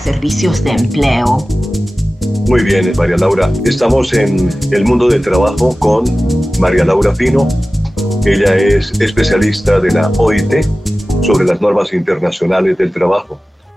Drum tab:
SH |x-xxxxxxx-xxxxxx|x-xxxxxxx-xxxxxx|x-xxxxxxx-xxxxxx|x-xxxxxxx-xxxxxx|

SH |x-xxxxxxx-xxxxxx|x-xxxxxxx-xxxxxx|